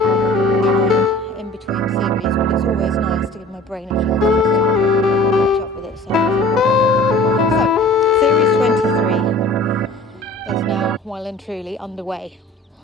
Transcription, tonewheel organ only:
X:1
M:4/4
L:1/16
Q:"Swing 16ths" 1/4=109
K:Amix
V:1 name="Tonewheel organ"
z16 | z16 | z16 | z16 |
z8 z2 g2 f e c2 |]
V:2 name="Tonewheel organ"
[A,,G,B,CF]8 z4 [A,,G,B,CE]4 | [D,,F,A,=CE]8 z4 [D,,F,A,CE]4 | [A,,G,B,CE]8 z4 [A,,G,B,CF]4 | [A,,B,,G,CE]8 z4 [A,,G,B,CE]4 |
[A,,G,B,CE]8 z4 [A,,G,B,CE]4 |]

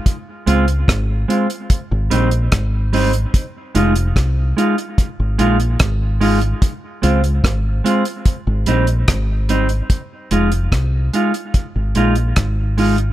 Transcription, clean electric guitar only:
X:1
M:4/4
L:1/8
Q:1/4=73
K:Fm
V:1 name="Clean electric guitar"
z [A,CF] z [A,CF] z [G,CE] z [G,CE] | z [A,EF] z [A,EF] z [A,EF] z [A,EF] | z [A,CF] z [A,CF] z [G,CE] z [G,CE] | z [A,EF] z [A,EF] z [A,EF] z [A,EF] |]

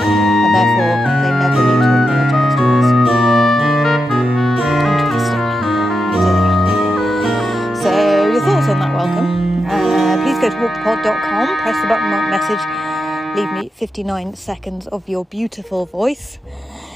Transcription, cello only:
X:1
M:3/4
L:1/8
Q:1/4=112
K:Ebm
V:1 name="Cello" clef=bass
A,,2 B,,2 D,2 | C,2 D,2 C,2 | B,,2 =D,2 C,2 | =D,2 B,,2 A,,2 |
G,,2 A,,2 B,,2 | E,2 D,2 F,2 | E,6- | E,6 |]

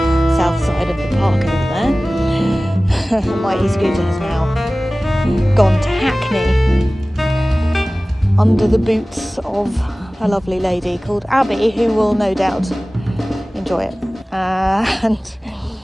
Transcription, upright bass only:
X:1
M:4/4
L:1/8
Q:"Swing" 1/4=169
K:Fmix
V:1 name="Upright bass" clef=bass
C,,2 B,,,2 A,,,2 G,,,2 | F,,, z A,,, z C,,2 G,,2 | F,, z A,,2 (3G,, F,, E,, F,, z | C,,2 A,,,2 F,,,2 G,,,2 |
A,,,2 B,,,2 C,,2 D,,2 | C,,2 E,,2 F,, z G,,2 | B,, z6 z | z8 |
z8 | z8 |]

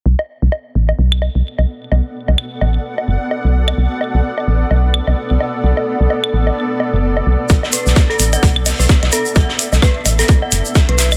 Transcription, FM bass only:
X:1
M:4/4
L:1/16
Q:"Swing 16ths" 1/4=129
K:Bm
V:1 name="FM bass" clef=bass
B,,, z2 B,,, z2 A,,, z B,,,2 z B,,, z B,,, z2 | B,,, z2 B,,, z2 A,,, z3 F,,, z2 B,,,2 z | B,,, z2 B,,, z2 A,,, z B,,,2 z B,,, z B,,, z2 | B,,, z2 B,,, z2 A,,, z4 F,,,2 z B,,, z |
B,,, z2 B,,, z2 A,,, z B,,,2 z B,,, z B,,, z2 | B,,, z2 B,,, z2 A,,, z3 F,,, z2 B,,,2 z |]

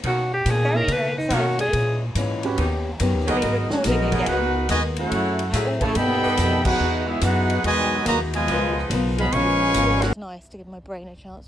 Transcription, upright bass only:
X:1
M:4/4
L:1/8
Q:"Swing" 1/4=142
K:G#m
V:1 name="Upright bass" clef=bass
B,,2 A,,2 C,2 B,,2 | A,,2 G,,2 D,,2 (3F,, D,, C,, | G,,, z A,,,2 C,,2 D,,2 | F,,2 =A,,2 =G,,2 ^E,,2 |
E,,2 F,,2 E,,2 D,,2 | C,,2 B,,,2 A,,,2 G,,,2 |]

